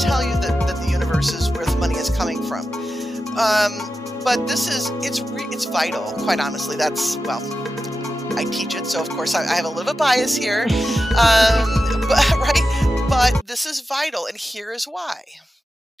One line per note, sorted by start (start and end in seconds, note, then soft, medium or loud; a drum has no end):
0.00 1.63 C#3 medium
0.00 1.62 G#3 medium
0.00 1.63 B3 medium
0.00 1.64 C#4 medium
0.00 1.63 F4 medium
0.00 1.64 F4 medium
0.00 1.63 G#4 medium
0.00 1.65 G#4 medium
0.00 1.64 F5 loud
0.07 0.46 C#2 loud
0.07 0.18 F4 medium
0.07 0.19 B4 medium
0.07 0.19 C#5 loud
0.07 kick loud
0.07 shaker medium
0.23 high agogo medium
0.23 shaker medium
0.34 kick loud
0.34 shaker medium
0.48 0.85 C#2 loud
0.48 0.58 F4 medium
0.48 0.58 B4 medium
0.48 0.58 C#5 medium
0.48 cross-stick medium
0.48 shaker soft
0.61 kick loud
0.61 high agogo medium
0.61 low woodblock medium
0.61 shaker medium
0.75 shaker medium
0.87 1.12 C#2 loud
0.87 shaker medium
1.02 cross-stick loud
1.02 shaker medium
1.13 1.28 C#3 loud
1.13 kick loud
1.13 high agogo medium
1.13 shaker medium
1.28 cross-stick loud
1.28 shaker medium
1.40 1.54 C#2 medium
1.40 1.66 F5 medium
1.40 shaker medium
1.55 cross-stick medium
1.55 shaker medium
1.66 1.81 A#1 loud
1.66 2.20 A#3 medium
1.66 2.20 C4 medium
1.66 2.20 D4 medium
1.66 2.21 F4 medium
1.66 2.20 A4 medium
1.66 2.21 A4 medium
1.66 1.92 A5 medium
1.66 kick loud
1.66 clap medium
1.66 high agogo medium
1.66 low woodblock medium
1.66 shaker medium
1.82 1.93 A#1 loud
1.82 shaker medium
1.93 2.18 A4 medium
1.93 2.18 C5 medium
1.93 2.18 D5 medium
1.93 2.19 A5 medium
1.93 open hi-hat medium
1.93 high agogo medium
1.93 shaker medium
2.08 2.19 A1 loud
2.08 shaker medium
2.18 6.14 A2 medium
2.18 4.28 A3 medium
2.18 4.28 B3 medium
2.18 8.27 B3 medium
2.18 2.28 C4 medium
2.18 6.14 C#4 medium
2.18 4.30 E4 medium
2.18 10.13 G#4 medium
2.18 shaker medium
2.23 4.32 C#4 medium
2.23 4.30 G#4 medium
2.35 high agogo medium
2.35 shaker medium
2.47 shaker medium
2.62 shaker soft
2.73 high agogo medium
2.73 low woodblock medium
2.73 shaker medium
2.88 shaker soft
3.00 shaker medium
3.15 shaker medium
3.26 high agogo medium
3.26 shaker medium
3.41 shaker soft
3.53 shaker medium
3.67 shaker medium
3.80 high agogo medium
3.80 low woodblock medium
3.80 shaker medium
3.94 shaker medium
4.06 high agogo medium
4.06 shaker medium
4.21 shaker medium
4.31 6.14 A3 medium
4.31 6.14 B3 medium
4.31 6.15 C#4 medium
4.31 6.16 E4 medium
4.31 shaker medium
4.36 5.64 B4 medium
4.47 high agogo medium
4.47 shaker medium
4.59 shaker medium
4.74 shaker soft
4.85 high agogo medium
4.85 low woodblock medium
4.85 shaker medium
5.00 shaker soft
5.12 shaker medium
5.27 shaker medium
5.38 high agogo medium
5.38 shaker medium
5.53 shaker soft
5.65 5.80 B4 soft
5.65 5.80 E5 medium
5.65 shaker medium
5.80 5.91 C#5 medium
5.80 5.92 F#5 medium
5.80 shaker soft
5.92 6.06 G#4 medium
5.92 6.06 C#5 medium
5.92 high agogo medium
5.92 low woodblock medium
5.92 shaker medium
6.06 6.32 B4 medium
6.06 6.32 E5 medium
6.06 shaker medium
6.17 10.13 C#3 medium
6.17 8.26 G#3 medium
6.17 8.27 B3 medium
6.17 8.27 C#4 medium
6.17 10.13 F4 medium
6.17 8.28 F4 medium
6.17 high agogo medium
6.17 shaker medium
6.22 8.28 G#4 medium
6.33 shaker medium
6.45 shaker medium
6.60 high agogo medium
6.60 shaker medium
6.72 shaker medium
6.86 cross-stick medium
6.86 shaker soft
6.98 high agogo medium
6.98 low woodblock medium
6.98 shaker medium
7.13 shaker soft
7.25 cross-stick medium
7.25 shaker medium
7.39 shaker medium
7.51 high agogo medium
7.51 shaker medium
7.66 cross-stick loud
7.66 shaker soft
7.77 cross-stick medium
7.77 shaker medium
7.92 shaker medium
8.04 high agogo medium
8.04 low woodblock medium
8.04 shaker medium
8.19 shaker medium
8.29 10.12 G#3 medium
8.29 10.13 B3 medium
8.29 10.15 C#4 medium
8.29 10.13 C#4 medium
8.29 10.14 F4 medium
8.29 cross-stick medium
8.29 high agogo medium
8.29 shaker medium
8.34 10.15 B4 medium
8.46 shaker medium
8.57 shaker medium
8.72 high agogo medium
8.72 shaker medium
8.84 shaker medium
8.99 cross-stick medium
8.99 shaker soft
9.10 high agogo medium
9.10 low woodblock medium
9.10 shaker medium
9.25 shaker soft
9.37 shaker medium
9.51 cross-stick medium
9.51 shaker medium
10.16 10.69 A#2 medium
10.16 10.69 A#3 medium
10.16 10.69 C4 medium
10.16 10.70 C4 medium
10.16 10.69 D4 medium
10.16 10.70 D4 medium
10.16 10.70 F4 medium
10.16 10.69 A4 medium
10.16 10.71 A4 medium
10.16 10.50 A5 medium
10.53 10.69 F5 medium
10.68 12.77 A3 medium
10.68 13.42 A3 medium
10.68 12.78 C#4 medium
10.68 13.42 C#4 medium
10.68 12.78 E4 medium
10.68 13.42 G#4 medium
10.68 12.79 G#4 medium
10.68 kick loud
10.68 crash loud
10.68 shaker medium
10.73 12.80 B4 loud
10.85 high agogo medium
10.85 shaker medium
10.96 11.46 F#6 loud
10.96 kick loud
10.96 shaker medium
11.11 11.47 A1 loud
11.11 cross-stick loud
11.11 shaker medium
11.22 kick loud
11.22 high agogo medium
11.22 low woodblock medium
11.22 shaker medium
11.37 shaker medium
11.49 11.74 A1 loud
11.49 11.59 E6 loud
11.49 cross-stick loud
11.49 shaker loud
11.58 11.67 C#6 medium
11.64 12.05 E6 loud
11.64 shaker medium
11.75 12.14 G#1 loud
11.75 kick loud
11.75 high agogo medium
11.75 shaker medium
11.90 cross-stick loud
11.90 shaker medium
12.02 12.58 C#6 loud
12.02 cross-stick loud
12.02 shaker loud
12.17 12.28 G#1 medium
12.17 shaker medium
12.29 12.54 A1 loud
12.29 kick loud
12.29 high agogo medium
12.29 shaker medium
12.43 shaker medium
12.55 12.80 B1 loud
12.55 13.36 B5 loud
12.55 cross-stick loud
12.55 open hi-hat medium
12.55 high agogo medium
12.55 shaker loud
12.70 shaker medium
12.80 13.20 A1 loud
12.80 13.42 A3 medium
12.80 13.42 C#4 medium
12.80 13.42 E4 medium
12.80 13.42 G#4 medium
12.80 kick loud
12.80 shaker medium
12.85 13.42 B4 medium
12.97 high agogo medium
12.97 shaker medium
13.09 kick loud
13.09 shaker medium
13.23 13.42 A1 loud
13.23 cross-stick medium
13.23 shaker medium
13.35 kick loud
13.35 high agogo medium
13.35 low woodblock medium
13.35 shaker medium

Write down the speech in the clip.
tell you that that the universe is where the money is coming from. Um, but this is it's re- it's vital, quite honestly. That's well, I teach it, so of course I, I have a little bit bias here, um, but right. But this is vital, and here is why